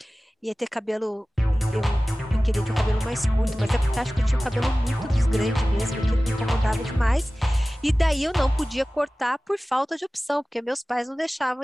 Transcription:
1.38 1.51 A2 loud
1.38 kick loud
1.49 1.53 G2 medium
1.61 1.71 A2 medium
1.61 open hi-hat loud
1.73 1.82 A2 medium
1.84 kick loud
1.84 clap loud
2.08 2.14 A2 medium
2.08 open hi-hat loud
2.19 2.26 C3 medium
2.31 2.40 A3 medium
2.31 kick loud
2.54 2.64 A2 medium
2.54 open hi-hat loud
2.66 2.79 A2 medium
2.77 2.84 G2 medium
2.77 kick loud
2.77 clap loud
2.89 2.95 A2 medium
3.01 3.04 A2 medium
3.01 open hi-hat loud
3.12 3.19 C3 medium
3.24 3.49 A3 medium
3.24 kick loud
3.47 3.51 A2 medium
3.47 open hi-hat loud
3.59 3.65 A2 medium
3.70 3.74 A3 medium
3.70 kick loud
3.70 clap loud
3.82 3.95 C3 medium
3.82 open hi-hat medium
3.94 3.97 A2 medium
3.94 open hi-hat loud
4.05 4.12 C3 medium
4.17 4.27 A3 medium
4.17 kick loud
4.29 4.42 C3 medium
4.40 4.44 A2 medium
4.40 open hi-hat loud
4.52 4.61 A2 medium
4.63 4.67 A2 medium
4.63 kick loud
4.63 clap loud
4.87 5.00 A2 medium
4.87 open hi-hat loud
4.98 5.05 C4 medium
5.10 5.23 A2 loud
5.10 6.94 A3 medium
5.10 6.94 E4 medium
5.10 6.94 C5 medium
5.10 6.94 E5 medium
5.10 kick loud
5.22 5.25 G2 medium
5.33 5.43 A2 medium
5.33 open hi-hat loud
5.45 5.54 A2 medium
5.56 5.63 A2 medium
5.56 kick loud
5.56 clap loud
5.80 5.86 A2 medium
5.80 open hi-hat loud
5.91 5.98 C3 medium
6.03 6.13 A3 medium
6.03 kick loud
6.26 6.36 A2 medium
6.26 open hi-hat loud
6.38 6.51 A2 medium
6.49 6.56 G2 medium
6.49 kick loud
6.49 clap loud
6.61 6.67 A2 medium
6.73 6.77 A2 medium
6.73 open hi-hat loud
6.84 6.91 C3 medium
6.96 kick loud
7.19 open hi-hat loud
7.42 kick loud
7.42 clap loud
7.54 open hi-hat medium
7.66 open hi-hat loud
7.89 kick loud
8.12 open hi-hat loud
8.35 kick loud
8.35 clap loud
8.59 open hi-hat loud

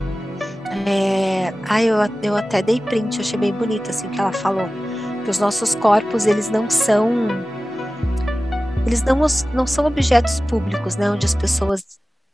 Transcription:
0.00 0.13 F#1 loud
0.00 0.12 C#3 medium
0.00 0.12 F#3 medium
0.00 0.12 B3 medium
0.00 0.12 E4 medium
0.16 4.06 D3 medium
0.16 7.99 B3 medium
0.16 2.11 C#4 medium
0.16 2.11 A4 medium
0.41 0.64 D5 medium
0.65 1.60 F#5 medium
2.13 7.99 E4 medium
2.13 7.99 F#4 medium
2.37 2.84 E5 medium
2.87 3.57 D5 medium
4.10 7.99 C#3 medium
4.34 4.57 C#5 medium
4.59 5.53 E5 medium
6.31 6.77 D5 medium
6.80 7.26 C#5 medium
7.29 7.53 B4 medium
8.03 8.74 B1 loud
8.03 9.98 A3 medium
8.03 11.70 B3 medium
8.03 9.98 C#4 medium
8.03 9.98 D4 medium
8.28 8.51 D5 medium
8.52 9.46 F#5 medium
8.77 9.96 B1 loud
10.00 10.63 D2 loud
10.00 11.70 D3 medium
10.00 11.70 F#3 medium
10.00 11.70 E4 medium
10.24 10.71 E5 medium
10.61 11.20 A2 loud
10.74 11.43 D5 medium
11.23 11.70 D2 loud

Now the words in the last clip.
é, ah, eu, eu até dei print, achei bem bonito assim o que ela falou, que os nossos corpos eles não são eles não, não são objetos públicos, né, onde as pessoas